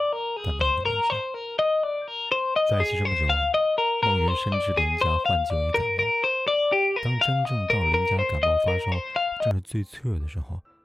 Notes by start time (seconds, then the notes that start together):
Already playing: D5
0.13 A#4
0.37 G#4
0.61 C5
0.85 A#4
1.10 C5
1.34 A#4
1.59 D#5
1.83 D5
2.08 A#4
2.32 C5
2.56 D#5
2.80 G#4
3.05 C5
3.30 F5
3.54 D#5
3.78 A#4
4.03 A#4
4.28 C5
4.52 D5
4.77 G#4
5.01 C5
5.26 F5
5.50 D5
5.74 A#4
5.99 A#4
6.24 C5
6.48 D5
6.72 G4
6.96 A#4
7.21 F5
7.45 D#5
7.70 A#4
7.94 A#4
8.19 C5
8.43 D#5
8.68 A#4
8.92 C5
9.16 F5
9.40 D#5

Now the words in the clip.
但孟云都没有下。在一起这么久，孟云深知林家换季容易感冒。当真正到林家感冒发烧，正是最脆弱的时候，